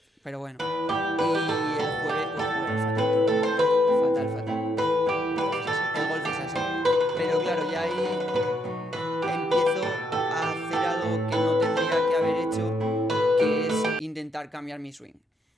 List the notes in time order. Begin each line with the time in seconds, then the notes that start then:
0.59 E2 B4
0.89 G3 B3 E4 G4
1.19 G3 B3 E4 B4
1.35 G4
1.48 B2 A4
1.78 G3 B3 E4 A4
2.07 E2 G4
2.37 G3 B3 E4 A4
2.67 A2
2.96 A3 C4 E4 B4
3.27 A3 C4 E4 A4
3.43 C5
3.57 E2 B4
3.87 A3 C4 E4
4.17 A2
4.47 A3 C4 E4
4.77 E2 B4
5.06 G3 B3 E4 G4
5.36 G3 B3 E4 B4
5.52 G4
5.65 B2 A4
5.95 G3 B3 E4 A4
6.25 E2 G4
6.55 G3 B3 E4 C5
6.85 B2 B4
6.93 B4
7.00 B4
7.09 B4
7.15 F#3 B3 D#4 B4
7.24 B4
7.32 B4
7.40 B4
7.44 F#3 B3 D#4 B4
7.53 B4
7.61 B4
7.69 B4
7.75 F#2 B4
7.83 B4
7.91 B4
7.98 B4
8.03 F#3 B3 D#4 B4
8.12 B4
8.20 B4
8.28 B4
8.34 B2 B4
8.43 B4
8.64 F#3 B3 D#4
8.93 E3 B4
9.22 B3 E4 G4
9.51 B3 E4 G4 B4
9.66 G4
9.82 B2 A4
10.12 B3 E4 G4 A4
10.42 E3 G4
10.72 B3 E4 G4 A4
11.02 A2
11.31 A3 C4 E4 B4
11.61 A3 C4 E4 A4
11.77 C5
11.92 E2 B4
12.21 A3 C4 E4
12.52 A2
12.80 A3 C4 E4
13.10 B2 B4
13.39 A3 B3 D#4 G4
13.69 A3 B3 D#4 B4
13.84 G4